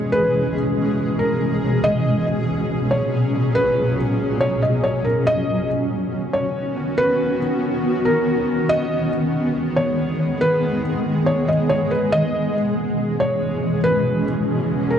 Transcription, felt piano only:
0.12 B4
1.19 A#4
1.84 D#5
2.91 C#5
3.55 B4
4.41 C#5
4.63 D#5
4.84 C#5
5.04 A#4
5.27 D#5
6.33 C#5
6.98 B4
8.05 A#4
8.69 D#5
9.76 C#5
10.41 B4
11.26 C#5
11.48 D#5
11.69 C#5
11.91 B4
12.12 D#5
13.20 C#5
13.84 B4
14.90 A#4

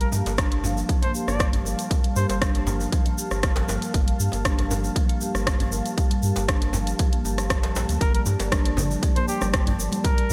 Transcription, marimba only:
0.13 G4
0.38 D4
0.64 F3
0.89 F3
1.02 A#3
1.14 G4
1.53 F3
1.91 G3
2.16 G4
2.41 D4
2.67 F3
2.93 F3
3.06 A#3
3.18 G4
3.57 F3
3.94 G3
4.20 G4
4.45 D4
4.70 F3
4.96 F3
5.09 A#3
5.21 G4
5.60 F3
5.97 G3
6.23 G4
6.48 D4
6.74 F3
6.99 F3
7.12 A#3
7.25 G4
7.63 F3
8.01 G3
8.26 G4
8.52 D4
8.77 F3
9.03 F3
9.16 A#3
9.28 G4
9.67 F3
10.04 G3

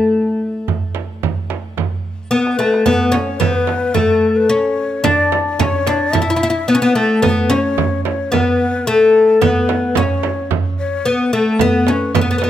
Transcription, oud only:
Already playing: A3
2.31 B3
2.59 A3
2.86 B3
3.12 C#4
3.40 B3
3.94 A3
4.49 C#4
5.04 D4
5.59 C#4
5.87 D4
6.13 E4
6.22 E4
6.30 E4
6.36 E4
6.43 E4
6.50 E4
6.68 B3
6.75 C#4
6.82 B3
6.95 A3
7.22 B3
7.50 C#4
8.32 B3
8.87 A3
9.41 B3
9.97 C#4
11.05 B3
11.33 A3
11.61 B3
11.88 C#4
12.15 B3
12.21 B3
12.31 B3
12.38 B3
12.44 B3

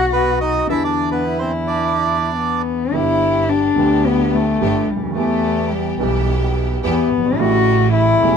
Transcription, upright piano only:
Already playing: B1 B2 D#3 F#3 B3 F#4
0.67 E2 D3 E3 G3 B3 E4
2.91 G1 G2 D3 G3 B3
2.95 G4
3.76 D2 D3 G3 B3
3.80 G4
4.61 G1 G2 D3 G3 B3 G4
4.97 C#2
5.04 D2
5.10 D#2
5.15 E2 E3 G3 B3
5.19 G4
5.98 B1 B2 E3 G3 B3
6.02 G4
6.84 E2 E3 G3 B3 G4
7.19 F#1
7.26 G1
7.32 G#1
7.38 A1 A2 C#3 G3 A3 E4
8.20 E1 E2 C#3 G3 A3
8.24 E4

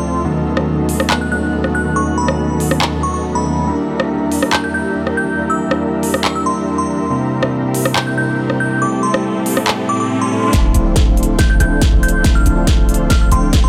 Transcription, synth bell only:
Already playing: C6
1.11 F#6
1.21 F#6
1.32 F#6
1.75 F#6
1.96 C#6
2.18 B5
3.03 C#6
3.14 C#6
3.35 B5
4.53 G6
4.64 G6
4.74 G6
5.17 G6
5.50 E6
6.25 E6
6.36 E6
6.46 C6
6.78 C6
7.96 G6
8.07 G6
8.18 G6
8.60 G6
8.82 D6
9.03 C6
9.89 D6
10.00 D6
10.21 C6
11.39 G6
11.50 G6
11.60 G6
12.03 G6
12.35 F6
13.10 F6
13.21 F6
13.32 C6
13.64 C6

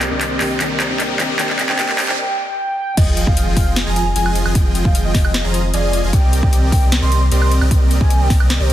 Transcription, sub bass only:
0.11 C2
0.41 C2
0.61 C2
0.90 C2
1.20 C2
1.40 C2
1.69 C2
1.79 C2
2.09 C2
2.97 F1
3.27 F1
3.57 F1
3.87 F1
4.16 F1
4.46 F1
4.55 F1
4.85 F1
5.14 F1
5.44 F1
5.74 F1
6.04 F1
6.13 C2
6.43 C2
6.72 C2
7.02 C2
7.31 C2
7.61 C2
7.71 C2
8.01 C2
8.30 C2
8.60 C2

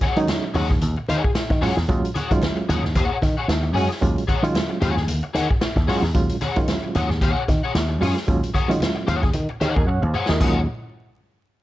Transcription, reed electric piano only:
0.16 F#3 G#3 C#4 D#4
1.62 F#3 G#3 C#4 F4
1.89 F#3 G#3 C#4 F4
2.31 F#3 G#3 C#4 F4
3.75 F#3 G#3 C#4 F#4
4.01 F#3 G#3 C#4 F4
4.43 F#3 G#3 C#4 F4
5.88 F#3 G#3 C#4 F4
6.14 F#3 G#3 C#4 F4
6.56 F#3 G#3 C#4 F4
8.01 F#3 G#3 C#4 F4
8.27 F#3 G#3 C#4 F4
8.68 F#3 G#3 C#4 F4
9.61 G#4 C#5
9.76 A#4 D#5
9.87 C#5 F#5
10.02 C5 F5
10.29 A#4 D#5
10.40 F#3 G#3 C#4 F4

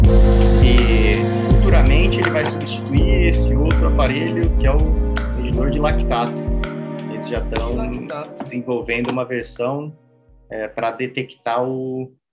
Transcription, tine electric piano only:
0.01 G#2 G#3
0.05 F4 A#4
0.09 C5
2.93 A#2 A#3
2.97 D4 G#4 C5
5.49 D#3 A#3
5.54 F4 G4
5.58 D5
8.09 D#4 C5
8.31 F4 D5
8.46 G4 D#5
8.67 A#4 G5
8.78 B2 B3
8.82 D#4 A#4
8.87 C5
8.93 C#5
11.02 F5 C#6
11.23 C#5 A#5
11.39 A#4 F#5
11.60 F#4 D#5

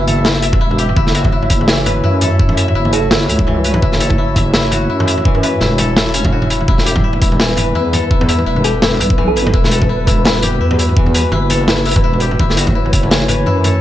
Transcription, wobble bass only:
Already playing: F#1
0.60 E1
0.96 F#1
2.04 F#2
2.75 F#1
3.29 C#2
3.66 C2
3.82 F#1
4.89 F#2
5.61 E1
6.68 E1
7.75 E2
8.46 E1
9.00 B1
9.54 E1
10.61 E2
11.32 F#1
12.04 E1
12.39 F#1
13.47 F#2

